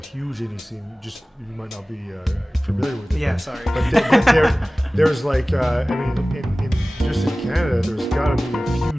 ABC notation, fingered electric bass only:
X:1
M:4/4
L:1/16
Q:1/4=108
K:C
V:1 name="Fingered electric bass" clef=bass
z16 | G,,, z2 G,, z3 F,, z3 ^A,,, z2 B,,, ^F,,, | G,,, z2 G,, z3 F,, D,,2 z ^A,,, B,,, z ^F,,, z | G,,, z2 G,, z3 F,, z3 ^A,,, z2 B,,, ^F,,, |]